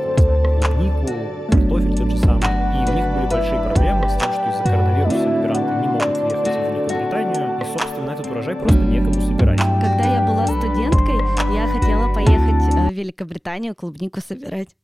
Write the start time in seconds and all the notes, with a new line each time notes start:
Already playing: D3 A3 C4 E4 F#4 A4 C5 D5 A5
0.18 D2, kick, closed hi-hat
0.45 cross-stick
0.62 clap, closed hi-hat
1.07 F#4, closed hi-hat
1.49 G1 A3 B3 B4 B5, kick, closed hi-hat
1.54 F#3 D4
1.96 A1, closed hi-hat
2.23 G1, kick
2.41 F#4 F#5, clap, closed hi-hat
2.86 D4 B4, closed hi-hat
3.30 B4 E5, closed hi-hat
3.76 G1 G5, kick, closed hi-hat
4.03 cross-stick
4.20 G5, clap, closed hi-hat
4.65 F#2 F#4 F#5, closed hi-hat
5.05 A3 D#5
5.09 D3 C4 E4 A4 E5 C6, closed hi-hat
5.15 F#4
5.55 F#5, closed hi-hat
6.00 C4 D5, clap, closed hi-hat
6.15 closed hi-hat
6.30 closed hi-hat
6.45 A3 C4 F#4, closed hi-hat
6.89 F#4 F#5, closed hi-hat
7.34 closed hi-hat
7.61 cross-stick
7.78 clap, closed hi-hat
8.24 C4, closed hi-hat
8.65 G1 G3 A3 B3 D4, kick, closed hi-hat
8.70 F#3 D4
9.13 closed hi-hat
9.39 G2, kick
9.58 E4 G5, clap, closed hi-hat
9.84 F#4
10.03 D4 B4, closed hi-hat
10.47 B1 A4 F#5 B5, closed hi-hat
10.92 G1 C6, kick, closed hi-hat
11.19 cross-stick
11.37 B5, clap, closed hi-hat
11.82 G1 F#4, closed hi-hat
12.23 D2 D3 A3 C4 A4 F#5 A5 C6, kick, closed hi-hat
12.28 E4 F#4
12.71 closed hi-hat